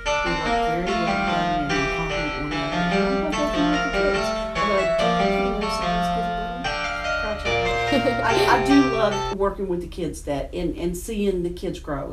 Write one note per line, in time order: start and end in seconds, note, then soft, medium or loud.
0.06 0.26 D4 medium
0.06 0.85 A4 medium
0.26 0.46 C4 medium
0.45 0.71 A#3 medium
0.87 1.07 A3 medium
0.87 1.67 F4 medium
1.07 1.28 G3 medium
1.27 1.53 F3 medium
1.70 1.95 E3 medium
1.70 3.30 G4 medium
2.10 2.36 D3 medium
2.51 2.72 E3 medium
2.72 2.92 F3 medium
2.91 3.17 G3 medium
3.32 3.53 A3 medium
3.32 3.58 A4 medium
3.53 3.79 F3 medium
3.73 3.99 A#4 medium
3.93 4.14 G3 medium
4.14 4.40 A3 medium
4.14 4.41 A4 medium
4.55 4.82 E3 medium
4.55 4.77 C#5 medium
4.78 4.98 E5 medium
4.99 5.19 F3 medium
4.99 6.61 D5 medium
5.19 5.45 G3 medium
5.61 5.82 A3 medium
5.81 6.62 F3 medium
6.64 7.45 D3 medium
6.64 6.85 G5 medium
6.84 7.05 F5 medium
7.04 7.30 D#5 medium
7.45 8.26 A#2 medium
7.45 7.66 D5 medium
7.65 7.87 C5 medium
7.87 8.13 A#4 medium
8.29 9.33 C3 medium
8.29 8.55 A4 medium
8.70 8.96 G4 medium
9.12 9.32 A4 medium